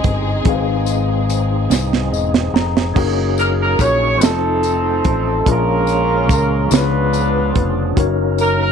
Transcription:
0.00 2.92 G#3 medium
0.00 0.41 C4 medium
0.00 2.92 C4 medium
0.00 2.93 C4 medium
0.00 0.42 D#4 medium
0.00 2.92 D#4 medium
0.00 2.93 D#4 medium
0.00 0.42 G#4 medium
0.00 2.92 G#4 medium
0.00 2.93 G#4 medium
0.00 0.46 C5 medium
0.00 0.44 D#5 medium
0.00 closed hi-hat medium
0.04 0.43 G1 loud
0.04 kick loud
0.44 1.67 G#1 loud
0.44 1.68 G#2 medium
0.44 2.91 C4 medium
0.44 2.92 D#4 medium
0.44 2.93 G#4 medium
0.44 kick loud
0.44 closed hi-hat medium
0.48 0.54 B4 medium
0.48 2.94 F5 medium
0.55 2.97 C5 medium
0.86 closed hi-hat medium
0.86 tambourine medium
1.29 closed hi-hat medium
1.29 tambourine medium
1.70 2.09 C2 medium
1.70 snare medium
1.70 tambourine loud
1.93 snare medium
2.12 2.51 E1 medium
2.12 2.52 D#5 medium
2.12 tambourine medium
2.34 snare medium
2.53 2.92 F1 medium
2.53 2.93 A#5 medium
2.53 snare loud
2.77 snare medium
2.94 3.76 F#1 loud
2.94 4.21 F#3 medium
2.94 4.20 A#3 medium
2.94 4.21 C#4 medium
2.94 4.19 D#4 medium
2.94 4.20 D#4 medium
2.94 4.21 F#4 medium
2.94 4.20 G#4 medium
2.94 4.22 G#4 medium
2.94 4.22 A#4 medium
2.94 kick loud
2.94 crash medium
3.38 3.49 A#4 medium
3.38 closed hi-hat medium
3.38 tambourine medium
3.62 3.80 A#4 medium
3.79 4.21 A#1 medium
3.79 4.22 C#5 loud
3.79 kick medium
3.79 closed hi-hat medium
3.79 tambourine medium
4.20 5.01 F1 loud
4.20 5.45 F3 medium
4.20 5.46 A3 medium
4.20 5.42 C4 medium
4.20 5.46 C4 medium
4.20 5.46 D#4 medium
4.20 5.42 D#4 medium
4.20 5.46 D#4 medium
4.20 5.47 F4 medium
4.20 5.46 A4 medium
4.20 5.47 A4 medium
4.20 5.05 A4 medium
4.20 5.47 C5 medium
4.20 snare loud
4.20 closed hi-hat loud
4.20 tambourine loud
4.63 closed hi-hat medium
4.63 tambourine medium
5.05 5.43 A1 medium
5.05 5.44 A4 medium
5.05 kick medium
5.05 closed hi-hat medium
5.45 6.29 A#1 loud
5.45 6.68 A#2 medium
5.45 6.71 F3 medium
5.45 6.72 G#3 medium
5.45 6.71 A#3 medium
5.45 6.71 C#4 medium
5.45 6.72 C#4 medium
5.45 6.69 C#4 medium
5.45 6.70 F4 medium
5.45 6.69 F4 medium
5.45 6.70 G#4 medium
5.45 6.71 G#4 medium
5.45 6.73 A#4 medium
5.45 6.30 A#4 loud
5.45 6.72 C#5 medium
5.45 kick loud
5.45 closed hi-hat loud
5.87 closed hi-hat medium
5.87 tambourine medium
6.29 6.68 C#2 loud
6.29 6.69 A#4 medium
6.29 kick loud
6.29 closed hi-hat medium
6.29 tambourine medium
6.71 7.51 C#2 loud
6.71 7.93 C#3 medium
6.71 7.97 C#3 medium
6.71 7.97 F3 medium
6.71 7.97 B3 medium
6.71 7.96 D4 medium
6.71 7.97 D4 medium
6.71 7.94 D4 medium
6.71 7.97 F4 medium
6.71 7.94 F4 medium
6.71 7.97 G#4 medium
6.71 7.97 B4 medium
6.71 7.67 B4 medium
6.71 7.98 C#5 medium
6.71 snare loud
6.71 closed hi-hat loud
6.71 tambourine loud
7.13 closed hi-hat medium
7.13 tambourine medium
7.56 7.94 F1 loud
7.56 kick loud
7.56 closed hi-hat medium
7.96 8.71 F#1 loud
7.96 8.71 F#3 medium
7.96 8.71 A#3 medium
7.96 8.71 C#4 medium
7.96 8.71 D#4 medium
7.96 8.71 F#4 medium
7.96 8.71 A#4 medium
7.96 kick loud
7.96 closed hi-hat loud
8.00 8.71 C#5 medium
8.38 8.59 A#4 medium
8.38 closed hi-hat medium
8.38 tambourine medium
8.60 8.71 A#4 loud

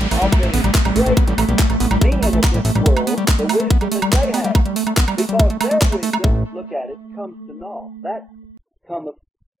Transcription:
0.00 0.07 A1 medium
0.00 0.08 G3 loud
0.00 6.28 A3 medium
0.00 closed hi-hat soft
0.00 downlifter medium
0.11 0.17 A1 loud
0.11 0.19 A3 medium
0.11 open hi-hat medium
0.11 high woodblock soft
0.22 0.28 A1 medium
0.22 0.32 G3 medium
0.22 closed hi-hat soft
0.32 0.40 A3 medium
0.32 kick loud
0.32 closed hi-hat medium
0.32 high woodblock medium
0.43 0.49 A1 medium
0.43 0.50 A3 medium
0.43 closed hi-hat soft
0.54 0.59 A1 loud
0.54 0.61 B3 loud
0.54 open hi-hat loud
0.64 0.70 A1 medium
0.64 0.71 G3 loud
0.64 closed hi-hat soft
0.64 high woodblock soft
0.75 0.82 A3 medium
0.75 kick loud
0.75 clap loud
0.75 closed hi-hat medium
0.85 0.91 A1 medium
0.85 0.95 G3 medium
0.85 closed hi-hat soft
0.85 high woodblock medium
0.96 1.02 A1 loud
0.96 1.03 A3 medium
0.96 open hi-hat medium
1.06 1.12 A1 loud
1.06 1.14 A3 medium
1.06 closed hi-hat soft
1.17 1.24 B3 loud
1.17 kick loud
1.17 closed hi-hat medium
1.17 high woodblock soft
1.27 1.33 A1 medium
1.27 1.35 G3 loud
1.27 closed hi-hat soft
1.38 1.44 A1 loud
1.38 1.45 A3 medium
1.38 open hi-hat loud
1.38 high woodblock medium
1.49 1.55 B1 medium
1.49 1.59 G3 medium
1.49 closed hi-hat soft
1.59 1.66 A3 medium
1.59 kick loud
1.59 clap loud
1.59 closed hi-hat loud
1.70 1.76 A1 medium
1.70 1.77 A3 medium
1.70 closed hi-hat soft
1.70 high woodblock soft
1.80 1.86 A1 loud
1.80 1.88 B3 loud
1.80 open hi-hat loud
1.91 1.97 A1 medium
1.91 1.98 G3 loud
1.91 closed hi-hat soft
1.91 high woodblock medium
2.01 2.09 A3 medium
2.01 kick loud
2.01 closed hi-hat medium
2.12 2.18 A1 medium
2.12 2.22 G3 medium
2.12 closed hi-hat soft
2.23 2.28 A1 loud
2.23 2.30 A3 medium
2.23 open hi-hat loud
2.23 high woodblock soft
2.33 2.39 A1 medium
2.33 2.40 A3 medium
2.33 closed hi-hat soft
2.44 2.51 B3 loud
2.44 kick loud
2.44 clap loud
2.44 closed hi-hat medium
2.44 high woodblock medium
2.54 2.60 A1 medium
2.54 2.62 G3 loud
2.54 closed hi-hat soft
2.65 2.71 A1 loud
2.65 2.72 A3 medium
2.65 open hi-hat medium
2.75 2.81 A1 medium
2.75 2.85 G3 medium
2.75 closed hi-hat soft
2.75 high woodblock soft
2.86 2.93 A3 medium
2.86 kick loud
2.86 closed hi-hat medium
2.96 3.04 A3 medium
2.96 closed hi-hat soft
2.96 high woodblock medium
3.07 3.14 B3 loud
3.07 open hi-hat loud
3.18 3.25 G3 loud
3.18 closed hi-hat soft
3.28 3.35 A3 medium
3.28 kick loud
3.28 clap loud
3.28 closed hi-hat loud
3.28 high woodblock soft
3.39 3.49 G3 medium
3.39 closed hi-hat soft
3.49 3.57 A3 medium
3.49 open hi-hat loud
3.49 high woodblock medium
3.60 3.67 A3 medium
3.60 closed hi-hat soft
3.70 3.78 B3 loud
3.70 kick loud
3.70 closed hi-hat medium
3.81 3.88 G3 loud
3.81 closed hi-hat soft
3.81 high woodblock soft
3.92 3.99 A3 medium
3.92 open hi-hat loud
4.02 4.12 G3 medium
4.02 closed hi-hat soft
4.02 high woodblock medium
4.13 4.20 A3 medium
4.13 kick loud
4.13 clap loud
4.13 closed hi-hat medium
4.23 4.31 A3 medium
4.23 closed hi-hat soft
4.34 4.41 B3 loud
4.34 open hi-hat loud
4.34 high woodblock soft
4.44 4.52 G3 loud
4.44 closed hi-hat soft
4.55 4.62 A3 medium
4.55 kick loud
4.55 closed hi-hat medium
4.55 high woodblock medium
4.66 4.76 G3 medium
4.66 closed hi-hat soft
4.76 4.83 A3 medium
4.76 open hi-hat loud
4.87 4.94 A3 medium
4.87 closed hi-hat soft
4.87 high woodblock soft
4.97 5.04 B3 loud
4.97 kick loud
4.97 clap loud
4.97 closed hi-hat medium
5.08 5.15 G3 loud
5.08 closed hi-hat soft
5.08 high woodblock medium
5.18 5.26 A3 medium
5.18 open hi-hat loud
5.29 5.39 G3 medium
5.29 closed hi-hat soft
5.39 5.47 A3 medium
5.39 kick loud
5.39 closed hi-hat medium
5.39 high woodblock soft
5.50 5.57 A3 medium
5.50 closed hi-hat soft
5.61 5.68 A3 loud
5.61 open hi-hat loud
5.61 high woodblock medium
5.71 5.78 A3 medium
5.71 closed hi-hat soft
5.82 5.89 A3 loud
5.82 kick loud
5.82 clap loud
5.82 closed hi-hat medium
5.92 5.97 A3 medium
5.92 closed hi-hat soft
5.92 high woodblock soft
6.03 6.10 A3 loud
6.03 open hi-hat loud
6.13 6.18 A3 medium
6.13 closed hi-hat soft
6.13 high woodblock medium
6.24 6.44 A1 medium
6.24 6.44 A3 medium
6.24 kick loud

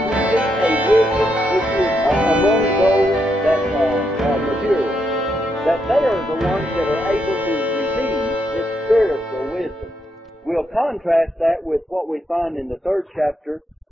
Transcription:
0.00 0.14 A3 medium
0.09 2.08 A2 medium
0.09 1.56 A3 medium
0.09 1.57 C4 medium
0.09 1.10 C4 medium
0.09 1.57 E4 medium
0.09 0.35 A4 loud
0.09 0.34 E5 loud
0.09 frame drum medium
0.35 0.44 B4 medium
0.35 0.60 G5 loud
0.61 0.88 A4 loud
0.61 0.88 F#5 loud
0.86 1.11 B4 medium
0.86 1.12 G5 loud
1.11 1.60 C4 medium
1.11 1.38 C5 medium
1.11 1.34 A5 loud
1.11 frame drum medium
1.35 1.60 A4 medium
1.35 1.63 F#5 loud
1.57 2.08 A3 medium
1.57 2.08 C4 medium
1.57 2.13 C4 medium
1.57 2.09 E4 medium
1.61 2.11 A4 medium
1.61 2.10 E5 loud
1.61 frame drum medium
1.87 frame drum medium
2.08 3.60 B3 medium
2.08 3.12 B3 medium
2.08 3.60 D4 medium
2.08 3.61 G4 medium
2.08 2.61 B4 loud
2.08 2.39 G5 loud
2.08 frame drum medium
2.12 4.15 G2 medium
2.62 3.13 G4 loud
2.62 3.15 E5 loud
3.13 3.64 B3 medium
3.13 3.39 G4 medium
3.13 3.38 D5 medium
3.13 frame drum medium
3.38 3.65 F#4 medium
3.38 3.66 D5 medium
3.62 4.15 B3 soft
3.62 4.17 B3 medium
3.62 4.16 D4 soft
3.62 4.16 G4 medium
3.62 4.16 B4 loud
3.62 frame drum medium
3.68 4.18 D4 medium
3.92 frame drum medium
4.14 6.34 A3 medium
4.14 6.35 C4 medium
4.14 6.36 E4 medium
4.14 6.07 A4 medium
4.19 6.08 A2 medium
4.19 4.66 C4 medium
4.19 6.09 C4 medium
4.19 frame drum medium
4.72 5.51 C4 medium
5.28 frame drum soft
5.54 5.82 D4 medium
5.82 6.39 E4 medium
5.82 frame drum medium
6.12 frame drum medium
6.39 9.51 A2 medium
6.39 9.52 A2 medium
6.39 9.50 C4 medium
6.39 9.50 A4 medium
6.39 9.53 A4 medium
6.39 frame drum medium
6.48 9.59 A3 medium
6.55 9.66 C4 medium
6.63 9.73 E4 medium
6.69 9.80 C5 medium

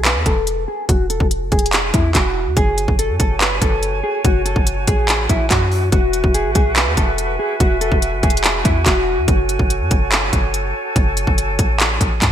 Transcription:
0.00 0.17 B1 loud
0.05 0.21 B4 medium
0.05 clap loud
0.05 closed hi-hat medium
0.15 0.25 E2 loud
0.26 0.66 E1 loud
0.26 0.65 A4 medium
0.26 kick loud
0.26 closed hi-hat medium
0.47 closed hi-hat medium
0.68 0.84 G#4 medium
0.89 1.19 E1 loud
0.89 1.05 F#4 loud
0.89 kick loud
0.89 closed hi-hat medium
1.10 1.26 A4 medium
1.10 closed hi-hat medium
1.20 1.43 E1 loud
1.20 kick medium
1.31 closed hi-hat medium
1.41 1.51 F#1 loud
1.52 1.92 E1 loud
1.52 1.91 G#4 medium
1.52 kick loud
1.52 closed hi-hat soft
1.59 closed hi-hat medium
1.66 closed hi-hat medium
1.73 clap loud
1.73 closed hi-hat medium
1.94 2.14 E2 loud
1.94 2.10 E4 medium
1.94 kick loud
1.94 closed hi-hat medium
2.15 2.48 E1 loud
2.15 2.54 F#4 medium
2.15 kick loud
2.15 clap medium
2.15 closed hi-hat medium
2.46 2.56 E2 loud
2.56 2.87 F#1 loud
2.56 12.31 F#4 medium
2.56 2.96 G#4 medium
2.56 5.89 C#5 medium
2.56 5.89 G#5 medium
2.56 kick loud
2.56 closed hi-hat medium
2.78 closed hi-hat medium
2.88 3.11 F#1 loud
2.88 kick medium
2.99 3.15 A4 medium
2.99 closed hi-hat medium
3.09 3.19 F#2 loud
3.19 3.60 F#1 loud
3.19 3.35 A4 medium
3.19 kick medium
3.19 closed hi-hat medium
3.40 3.56 B4 medium
3.40 clap loud
3.40 closed hi-hat medium
3.62 4.02 F#1 loud
3.62 4.01 A4 medium
3.62 kick loud
3.62 closed hi-hat medium
3.83 closed hi-hat medium
4.03 4.19 G#4 medium
4.25 4.55 F#1 loud
4.25 4.41 F#4 loud
4.25 kick loud
4.25 closed hi-hat medium
4.45 4.61 A4 medium
4.45 closed hi-hat medium
4.56 4.86 F#1 loud
4.56 kick medium
4.67 closed hi-hat medium
4.87 5.28 A1 loud
4.87 5.27 G#4 medium
4.87 kick loud
4.87 closed hi-hat medium
5.08 clap loud
5.08 closed hi-hat medium
5.29 5.50 A1 loud
5.29 5.45 E4 medium
5.29 kick loud
5.29 closed hi-hat medium
5.50 5.91 F#2 loud
5.50 5.90 F#4 medium
5.50 kick loud
5.50 clap medium
5.50 closed hi-hat medium
5.72 open hi-hat medium
5.92 6.23 E1 loud
5.92 6.32 F#4 loud
5.92 9.25 B4 medium
5.92 9.25 E5 medium
5.92 12.31 G#5 loud
5.92 kick loud
5.92 closed hi-hat medium
6.13 closed hi-hat medium
6.24 6.46 E1 loud
6.24 kick medium
6.34 6.50 G#4 medium
6.34 closed hi-hat medium
6.45 6.55 G#1 loud
6.55 6.88 B1 loud
6.55 6.71 G#4 medium
6.55 kick loud
6.55 closed hi-hat medium
6.76 6.92 B4 medium
6.76 clap loud
6.76 closed hi-hat medium
6.87 6.97 E2 loud
6.97 7.38 E1 loud
6.97 7.37 A4 medium
6.97 kick loud
6.97 closed hi-hat medium
7.18 closed hi-hat medium
7.39 7.55 G#4 medium
7.60 7.90 E1 loud
7.60 7.76 F#4 loud
7.60 kick loud
7.60 closed hi-hat medium
7.81 7.97 A4 medium
7.81 closed hi-hat medium
7.92 8.14 E1 loud
7.92 kick medium
8.02 closed hi-hat medium
8.13 8.23 F#1 loud
8.23 8.63 E1 loud
8.23 8.63 G#4 medium
8.23 kick loud
8.23 closed hi-hat soft
8.30 closed hi-hat medium
8.37 closed hi-hat medium
8.44 clap loud
8.44 closed hi-hat medium
8.65 8.85 E2 loud
8.65 8.81 E4 medium
8.65 kick medium
8.65 closed hi-hat medium
8.86 9.19 E1 loud
8.86 9.25 F#4 medium
8.86 kick loud
8.86 clap medium
8.86 closed hi-hat medium
9.18 9.28 E2 loud
9.28 9.58 F#1 loud
9.28 12.31 A4 medium
9.28 12.31 C#5 medium
9.28 kick loud
9.28 closed hi-hat medium
9.49 closed hi-hat medium
9.59 9.82 F#1 loud
9.59 kick medium
9.70 closed hi-hat medium
9.80 9.90 F#2 loud
9.91 10.31 F#1 loud
9.91 kick loud
9.91 closed hi-hat medium
10.12 clap loud
10.12 closed hi-hat medium
10.33 10.73 F#1 loud
10.33 kick loud
10.33 closed hi-hat medium
10.54 closed hi-hat medium
10.96 11.26 F#1 loud
10.96 kick loud
10.96 closed hi-hat medium
11.17 closed hi-hat medium
11.27 11.57 F#1 loud
11.27 kick medium
11.38 closed hi-hat medium
11.59 11.99 A1 loud
11.59 kick loud
11.59 closed hi-hat medium
11.80 clap loud
11.80 closed hi-hat medium
12.01 12.21 A1 loud
12.01 kick loud
12.01 closed hi-hat medium
12.22 12.31 F#2 loud
12.22 kick loud
12.22 clap loud
12.22 closed hi-hat medium

